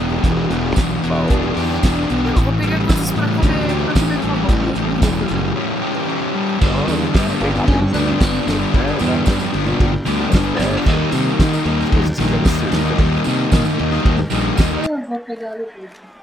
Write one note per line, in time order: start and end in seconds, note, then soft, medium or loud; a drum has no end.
0.00 0.18 E1 medium
0.00 0.24 E3 medium
0.00 0.49 B3 medium
0.00 1.04 D4 medium
0.00 1.56 G4 medium
0.24 0.44 E1 medium
0.24 0.76 E3 medium
0.24 kick loud
0.24 closed hi-hat medium
0.50 0.71 E1 medium
0.50 1.02 B3 medium
0.50 closed hi-hat medium
0.76 0.98 B1 medium
0.76 2.90 E3 medium
0.76 kick loud
0.76 snare loud
0.76 closed hi-hat medium
0.76 tambourine medium
1.03 1.24 E1 medium
1.03 2.09 B3 medium
1.03 closed hi-hat medium
1.30 1.51 E1 medium
1.30 1.82 D4 medium
1.30 kick loud
1.30 closed hi-hat medium
1.56 1.77 E2 medium
1.56 2.41 G4 medium
1.56 closed hi-hat medium
1.83 2.04 E1 medium
1.83 2.37 D4 medium
1.83 kick loud
1.83 snare loud
1.83 closed hi-hat medium
1.83 tambourine medium
2.10 2.31 B1 medium
2.10 2.37 B3 medium
2.10 closed hi-hat medium
2.25 snare soft
2.36 2.57 A1 medium
2.36 3.70 A2 medium
2.36 kick loud
2.36 closed hi-hat loud
2.63 2.84 A1 medium
2.63 3.16 G3 medium
2.63 closed hi-hat medium
2.89 3.10 A1 medium
2.89 4.23 E3 medium
2.89 kick loud
2.89 snare loud
2.89 closed hi-hat medium
2.89 tambourine medium
3.16 3.37 A2 medium
3.16 4.22 G3 medium
3.16 closed hi-hat medium
3.42 3.84 D2 medium
3.42 3.95 C#4 medium
3.42 kick loud
3.42 closed hi-hat medium
3.69 5.02 G4 medium
3.69 closed hi-hat medium
3.95 4.17 A1 medium
3.95 5.29 C#4 medium
3.95 kick loud
3.95 snare loud
3.95 closed hi-hat medium
3.95 tambourine loud
4.22 4.44 A1 medium
4.22 4.74 G3 medium
4.22 closed hi-hat medium
4.48 4.69 A1 medium
4.48 5.82 A2 medium
4.48 kick loud
4.48 closed hi-hat medium
4.75 4.97 A1 medium
4.75 5.28 G3 medium
4.75 closed hi-hat medium
5.02 5.23 E1 loud
5.02 6.35 E3 medium
5.02 kick loud
5.02 snare loud
5.02 closed hi-hat medium
5.02 tambourine loud
5.28 5.51 F#1 medium
5.28 6.34 G3 medium
5.28 closed hi-hat medium
5.56 6.07 C#4 medium
5.82 6.61 G4 medium
6.08 6.61 C#4 medium
6.35 6.60 G3 medium
6.59 6.79 G1 medium
6.59 7.13 G2 medium
6.59 6.85 D3 medium
6.59 6.87 G3 medium
6.59 6.89 B3 loud
6.59 6.89 D4 medium
6.59 kick loud
6.59 crash loud
6.59 tambourine soft
6.76 tambourine soft
6.86 7.05 E2 medium
6.86 7.13 D3 medium
6.86 7.14 G3 medium
6.86 7.15 B3 medium
6.86 7.16 D4 medium
6.86 ride medium
6.86 tambourine medium
7.13 8.19 G2 medium
7.13 7.32 G2 medium
7.13 7.39 D3 medium
7.13 7.29 G3 loud
7.13 7.28 B3 loud
7.13 7.26 D4 loud
7.13 kick loud
7.13 snare loud
7.13 ride medium
7.13 tambourine medium
7.27 7.40 G3 medium
7.27 7.41 B3 medium
7.27 7.42 D4 medium
7.27 tambourine medium
7.40 7.58 G1 medium
7.40 7.80 D3 medium
7.40 7.56 G3 medium
7.40 7.54 B3 medium
7.40 7.52 D4 medium
7.40 ride medium
7.40 tambourine soft
7.54 7.80 G3 medium
7.54 7.80 B3 medium
7.54 7.79 D4 medium
7.54 snare soft
7.54 tambourine soft
7.68 7.85 G1 medium
7.68 kick loud
7.68 ride loud
7.80 muted distorted electric guitar stroke soft
7.93 8.12 D2 medium
7.93 8.19 D3 medium
7.93 8.21 G3 medium
7.93 8.20 B3 medium
7.93 8.21 D4 medium
7.93 ride medium
7.93 tambourine medium
8.19 8.38 G1 medium
8.19 8.60 G2 medium
8.19 8.45 D3 loud
8.19 8.36 G3 medium
8.19 8.33 B3 loud
8.19 8.32 D4 medium
8.19 kick loud
8.19 snare loud
8.19 ride medium
8.19 tambourine medium
8.33 8.47 G3 medium
8.33 8.47 B3 medium
8.33 8.48 D4 medium
8.46 8.64 G1 medium
8.46 8.73 D3 medium
8.46 8.62 G3 medium
8.46 8.59 B3 medium
8.46 8.58 D4 medium
8.46 snare medium
8.46 ride medium
8.46 tambourine medium
8.59 8.74 G3 medium
8.59 8.74 B3 medium
8.59 8.75 D4 medium
8.59 tambourine soft
8.73 8.91 G1 medium
8.73 9.24 G2 medium
8.73 8.98 D3 medium
8.73 9.00 G3 medium
8.73 9.00 B3 loud
8.73 9.01 D4 loud
8.73 kick loud
8.73 ride medium
8.73 tambourine soft
8.87 tambourine soft
8.99 9.18 E2 loud
8.99 9.25 D3 medium
8.99 9.26 G3 medium
8.99 9.26 B3 medium
8.99 9.27 D4 medium
8.99 ride medium
8.99 tambourine medium
9.25 9.66 G2 medium
9.25 9.44 G2 medium
9.25 9.51 D3 loud
9.25 9.42 G3 loud
9.25 9.40 B3 loud
9.25 9.38 D4 loud
9.25 kick loud
9.25 snare loud
9.25 ride loud
9.25 tambourine medium
9.39 9.54 G3 medium
9.39 9.53 B3 medium
9.39 9.54 D4 medium
9.39 tambourine medium
9.52 9.72 G1 medium
9.52 9.93 D3 medium
9.52 9.68 G3 medium
9.52 9.66 B3 medium
9.52 9.64 D4 medium
9.52 ride medium
9.52 tambourine soft
9.66 9.94 G3 medium
9.66 9.92 B3 medium
9.66 9.92 D4 medium
9.66 tambourine soft
9.80 9.97 G1 medium
9.80 kick loud
9.80 ride loud
9.93 muted distorted electric guitar stroke medium
10.05 10.24 D2 medium
10.05 10.31 D3 medium
10.05 10.32 G3 medium
10.05 10.32 B3 medium
10.05 10.33 D4 medium
10.05 ride medium
10.05 tambourine medium
10.31 10.50 G1 medium
10.31 10.72 G2 medium
10.31 10.56 D3 medium
10.31 10.46 G3 medium
10.31 10.44 B3 medium
10.31 10.43 D4 medium
10.31 kick loud
10.31 snare loud
10.31 ride loud
10.31 tambourine medium
10.44 10.58 G3 medium
10.44 10.58 B3 medium
10.44 10.59 D4 medium
10.58 10.77 G1 medium
10.58 10.84 D3 medium
10.58 10.75 G3 medium
10.58 10.73 B3 medium
10.58 10.71 D4 medium
10.58 snare medium
10.58 ride medium
10.58 tambourine medium
10.72 10.86 G3 medium
10.72 10.85 B3 medium
10.72 10.84 D4 medium
10.72 tambourine soft
10.85 11.03 D#2 medium
10.85 11.12 D#3 medium
10.85 11.13 G3 medium
10.85 11.14 A#3 medium
10.85 11.15 D#4 loud
10.85 kick loud
10.85 crash loud
10.85 tambourine soft
11.12 11.30 C3 medium
11.12 11.38 D#3 medium
11.12 11.40 G3 medium
11.12 11.41 A#3 medium
11.12 11.41 D#4 medium
11.12 ride medium
11.12 tambourine medium
11.39 11.65 D#3 medium
11.39 11.57 D#3 loud
11.39 11.55 G3 loud
11.39 11.54 A#3 loud
11.39 11.52 D#4 loud
11.39 kick loud
11.39 snare loud
11.39 ride medium
11.39 tambourine medium
11.53 11.66 G3 medium
11.53 11.67 A#3 medium
11.53 11.68 D#4 medium
11.53 tambourine medium
11.65 11.83 D#2 loud
11.65 12.06 D#3 medium
11.65 11.81 G3 medium
11.65 11.79 A#3 medium
11.65 11.77 D#4 medium
11.65 ride medium
11.65 tambourine soft
11.78 12.06 G3 medium
11.78 12.05 A#3 medium
11.78 12.05 D#4 medium
11.78 snare soft
11.78 tambourine soft
11.92 12.10 D#2 medium
11.92 kick loud
11.92 ride medium
12.06 muted distorted electric guitar stroke medium
12.18 12.37 A#1 medium
12.18 12.43 D#3 medium
12.18 12.46 G3 medium
12.18 12.46 A#3 medium
12.18 12.46 D#4 medium
12.18 ride medium
12.18 tambourine medium
12.45 12.63 D#2 medium
12.45 12.71 D#3 medium
12.45 12.61 G3 medium
12.45 12.59 A#3 loud
12.45 12.57 D#4 medium
12.45 kick loud
12.45 snare loud
12.45 ride loud
12.45 tambourine medium
12.58 12.73 G3 medium
12.58 12.73 A#3 medium
12.58 12.74 D#4 medium
12.72 12.90 D#2 medium
12.72 12.97 D#3 medium
12.72 12.87 G3 medium
12.72 12.85 A#3 medium
12.72 12.83 D#4 medium
12.72 snare medium
12.72 ride medium
12.72 tambourine medium
12.85 12.99 G3 medium
12.85 12.99 A#3 medium
12.85 13.00 D#4 medium
12.98 13.16 D#2 medium
12.98 13.25 D#3 medium
12.98 13.27 G3 medium
12.98 13.27 A#3 loud
12.98 13.27 D#4 medium
12.98 kick loud
12.98 ride medium
12.98 tambourine soft
13.12 tambourine soft
13.24 13.44 C3 medium
13.24 13.50 D#3 medium
13.24 13.52 G3 medium
13.24 13.52 A#3 medium
13.24 ride medium
13.24 tambourine medium
13.29 13.53 D#4 medium
13.51 13.77 D#3 loud
13.51 13.69 D#3 medium
13.51 13.67 G3 medium
13.51 13.65 A#3 medium
13.51 13.63 D#4 loud
13.51 kick loud
13.51 snare loud
13.51 ride medium
13.51 tambourine medium
13.65 13.79 G3 medium
13.65 13.79 A#3 medium
13.65 13.80 D#4 medium
13.65 tambourine medium
13.79 13.97 D#2 medium
13.79 14.19 D#3 medium
13.79 13.94 G3 medium
13.79 13.92 A#3 medium
13.79 13.90 D#4 medium
13.79 ride medium
13.91 14.19 G3 medium
13.91 14.18 A#3 medium
13.91 14.18 D#4 medium
13.91 snare soft
13.91 tambourine soft
14.05 14.23 D#2 medium
14.05 kick loud
14.05 ride loud
14.17 muted distorted electric guitar stroke soft
14.17 tambourine soft
14.30 14.49 A#1 medium
14.30 14.57 D#3 medium
14.30 14.58 G3 medium
14.30 14.59 A#3 medium
14.30 ride medium
14.30 tambourine medium
14.34 14.60 D#4 medium
14.44 tambourine soft
14.57 14.76 D#2 medium
14.57 14.83 D#3 medium
14.57 14.74 G3 loud
14.57 14.72 A#3 medium
14.57 14.70 D#4 loud
14.57 kick loud
14.57 snare loud
14.57 ride loud
14.57 tambourine loud
14.71 14.85 G3 medium
14.71 14.86 A#3 medium
14.71 14.86 D#4 medium